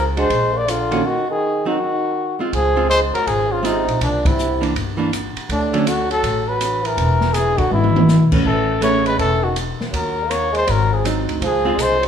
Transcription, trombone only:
0.18 0.56 G#3 medium
0.55 0.68 A#3 medium
0.67 1.07 D3 medium
1.05 1.28 D#3 medium
1.28 1.67 D#3 medium
1.67 2.40 D#3 medium
2.53 2.87 F3 medium
2.90 3.00 G#3 medium
3.14 3.29 F#3 medium
3.27 3.52 F3 medium
3.50 3.65 C#3 medium
3.63 4.00 C3 medium
4.02 4.27 A#2 medium
4.26 4.62 C3 medium
5.49 5.89 A2 medium
5.88 6.09 D3 medium
6.10 6.47 F#3 medium
6.47 6.86 F#3 medium
6.85 7.35 E3 medium
7.35 7.59 E3 medium
7.58 7.69 D3 medium
7.70 8.27 B2 medium
8.44 8.79 E3 medium
8.81 9.04 A3 medium
9.05 9.17 G#3 medium
9.18 9.43 E3 medium
9.41 9.55 D#3 medium
9.91 10.28 F#3 medium
10.27 10.52 A#3 medium
10.53 10.69 G#3 medium
10.68 10.94 F#3 medium
10.92 11.05 F3 medium
11.42 11.79 F3 medium
11.78 11.99 G#3 medium
12.00 12.07 F#3 medium

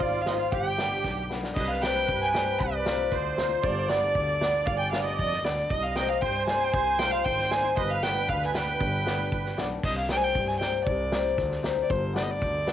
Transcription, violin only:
0.02 0.23 D5 medium
0.22 0.29 F5 medium
0.27 0.39 D#5 medium
0.39 0.51 F5 medium
0.54 1.27 G5 loud
1.55 1.70 D#5 medium
1.68 1.84 F5 medium
1.83 2.21 G5 loud
2.21 2.27 G5 medium
2.21 2.26 G#5 medium
2.26 2.34 G#5 loud
2.33 2.60 G5 medium
2.59 3.37 D5 medium
3.63 3.91 C5 medium
3.89 4.68 D5 loud
4.66 4.76 F5 medium
4.77 4.91 G5 medium
4.77 4.81 G#5 medium
4.92 5.04 F5 medium
5.04 5.17 D#5 medium
5.18 5.46 D#5 loud
5.44 5.71 D5 medium
5.70 5.85 D#5 medium
5.83 5.97 F5 medium
5.96 6.10 G5 medium
6.09 6.23 F5 medium
6.21 6.46 G5 loud
6.47 6.61 G#5 medium
6.60 6.74 G5 medium
6.73 7.01 G#5 loud
6.99 7.13 G5 loud
7.11 7.26 F5 medium
7.24 7.53 G5 loud
7.51 7.77 G#5 medium
7.78 7.92 D#5 medium
7.90 8.04 F5 medium
8.03 8.31 G5 medium
8.29 8.47 F5 medium
8.46 8.56 G#5 medium
8.55 9.58 G5 medium
9.85 9.96 D#5 medium
9.98 10.09 F5 medium
10.11 10.18 G5 loud
10.17 10.25 G#5 medium
10.23 10.50 G5 medium
10.48 10.59 G#5 medium
10.60 10.84 G5 medium
10.85 11.59 D5 medium
11.82 11.92 D5 medium
11.90 12.16 C5 medium
12.16 12.25 D5 medium
12.23 12.32 D#5 medium
12.31 12.73 D5 medium

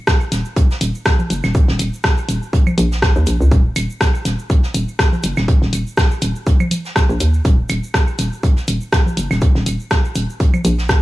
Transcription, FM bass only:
0.32 0.43 D#1 medium
0.81 0.92 D#1 medium
1.30 1.41 F#1 medium
1.44 1.53 D#1 medium
1.68 1.77 D#1 loud
1.79 1.90 D#1 medium
2.29 2.40 D#1 medium
2.78 3.12 A#1 loud
3.16 3.25 D#2 loud
3.27 3.38 A#1 medium
3.41 3.49 C#2 medium
3.52 3.72 D#1 loud
3.76 3.87 D#1 medium
4.25 4.36 D#1 medium
4.74 4.85 D#1 medium
5.24 5.35 F#1 medium
5.37 5.46 D#1 medium
5.62 5.71 D#1 loud
5.73 5.84 D#1 medium
6.22 6.33 D#1 medium
7.09 7.18 A#1 loud
7.20 7.41 D#2 medium
7.45 7.65 D#1 loud
7.70 7.81 D#1 medium
8.19 8.30 D#1 medium
8.68 8.79 D#1 medium
9.17 9.28 F#1 medium
9.31 9.40 D#1 medium
9.55 9.64 D#1 loud
9.66 9.77 D#1 medium
10.15 10.26 D#1 medium
10.65 10.99 A#1 loud

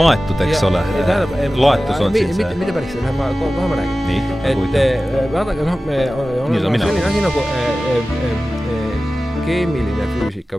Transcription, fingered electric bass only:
0.06 0.66 G1 medium
0.70 1.29 G1 medium
1.33 2.98 G1 medium
3.02 3.41 G1 medium
3.44 4.04 A1 loud
4.08 4.67 A1 medium
4.71 6.36 A1 medium
6.82 8.05 D2 loud
8.09 8.89 D2 medium
8.93 9.74 D2 loud
9.78 10.17 C#2 medium
10.20 10.29 D2 loud

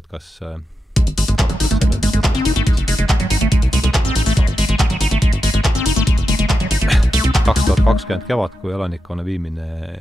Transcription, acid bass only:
0.96 1.06 G#3 medium
1.18 1.25 G#3 medium
1.28 1.35 G#3 medium
1.39 1.46 G#3 medium
1.50 1.57 F#3 medium
1.60 1.67 D#4 medium
1.71 1.78 A3 medium
1.81 1.92 G#3 medium
2.03 2.10 G#3 medium
2.13 2.20 G#3 medium
2.24 2.31 G#3 medium
2.35 2.45 C4 loud
2.45 2.52 D#4 medium
2.56 2.63 A3 loud
2.67 2.77 G#3 medium
2.88 2.95 G#3 medium
2.99 3.06 G#3 medium
3.09 3.16 G#3 medium
3.20 3.27 F#3 medium
3.30 3.37 D#4 medium
3.41 3.48 A3 medium
3.52 3.62 G#3 medium
3.73 3.80 G#3 medium
3.84 3.91 G#3 medium
3.94 4.01 G#3 medium
4.05 4.15 C4 loud
4.16 4.23 D#4 medium
4.26 4.33 A3 loud
4.37 4.47 G#3 medium
4.58 4.65 G#3 medium
4.69 4.76 G#3 medium
4.90 4.97 F#3 medium
5.01 5.08 D#4 medium
5.11 5.18 A3 medium
5.22 5.32 G#3 medium
5.43 5.50 G#3 medium
5.54 5.61 G#3 medium
5.64 5.71 G#3 medium
5.75 5.85 C4 loud
5.86 5.93 D#4 medium
5.96 6.03 A3 loud
6.07 6.17 G#3 medium
6.28 6.35 G#3 medium
6.39 6.46 G#3 medium
6.50 6.57 G#3 medium
6.60 6.67 F#3 medium
6.71 6.78 D#4 medium
6.81 6.88 A3 medium
6.92 7.02 G#3 medium
7.13 7.23 A3 loud
7.24 7.31 C4 medium
7.35 7.42 A3 medium
7.45 7.50 G#3 medium
7.56 7.66 G#3 medium
7.67 7.71 D#4 medium
7.77 7.97 G#3 medium

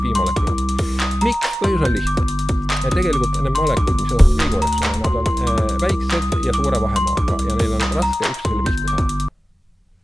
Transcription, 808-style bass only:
0.00 0.33 C2 loud
0.36 0.47 A#1 loud
0.47 0.78 C2 loud
0.79 1.30 C2 loud
1.64 1.85 C2 loud
1.85 2.16 G1 loud
2.17 2.48 G1 loud
2.49 2.90 G1 loud
2.92 3.73 G1 loud
3.77 3.87 A#1 loud
3.87 4.18 G1 loud
4.19 5.01 D2 loud
5.04 5.25 D2 loud
5.26 5.56 C2 loud
5.58 5.88 C2 loud
5.90 6.30 C2 loud
6.32 7.14 C2 loud
7.17 7.27 A#1 loud
7.28 7.59 C2 loud
7.60 8.11 C2 loud
8.45 8.65 C2 loud
8.66 8.97 G1 loud
8.98 9.28 G1 loud

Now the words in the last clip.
bimolekulaarsed. miks? põhjus on lihtne tegelikult need molekulid, mis õhus liiguvad, eks ole, nad on äh, väiksed ja suure vahemaaga ja neil on raske üksteisele pihta saada